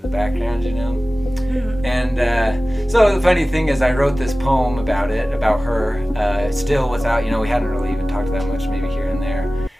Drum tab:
HH |x-xxx-xxx-xxx-xx|x-xxx-xxx-xxx-xx|x-xxx-xxx-xxx-xx|x-xxx-xxx-xxx-xx|